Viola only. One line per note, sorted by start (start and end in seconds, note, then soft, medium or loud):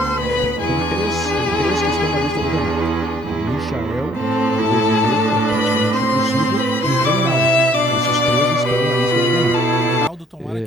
0.00 0.16 B3 medium
0.15 0.39 A3 medium
0.37 0.59 B3 medium
0.59 0.83 E4 medium
0.81 1.05 D4 medium
1.04 1.27 E4 medium
1.25 1.47 D4 medium
1.47 1.71 E4 medium
1.70 1.93 D4 medium
1.92 2.15 E4 medium
2.13 2.35 D4 medium
2.36 2.59 E4 medium
2.58 2.82 D4 medium
2.81 3.04 E4 medium
3.02 3.24 D4 medium
3.25 3.49 E4 medium
3.47 3.71 D4 medium
3.69 3.92 E4 medium
3.91 4.13 D4 medium
4.14 4.61 C4 medium
4.59 5.06 E4 medium
5.04 5.95 D4 medium
5.94 6.84 C4 medium
6.83 7.74 E4 medium
7.76 8.64 D4 medium
8.65 9.13 G4 medium
9.12 9.57 F4 medium
9.56 10.04 E4 medium
10.02 10.07 D4 medium